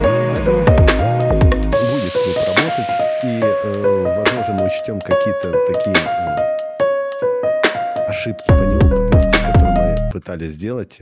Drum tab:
HH |x--x----x--x-x-x|x--x--xx----x-x-|x--x----x--x-x-x|x--x--xx----x-x-|
CP |--------x-------|--------x-------|--------x-------|--------x-------|
SD |------r-o-----r-|--------o-------|--------o-------|--------o-------|
BD |------oo-----o--|----------------|----------------|----------------|

HH |x--x----x--x-x-x|x--x--xx----x-x-|
CP |--------x-------|--------x-------|
SD |--------o-------|--------o-------|
BD |----------------|o--o--o---o-----|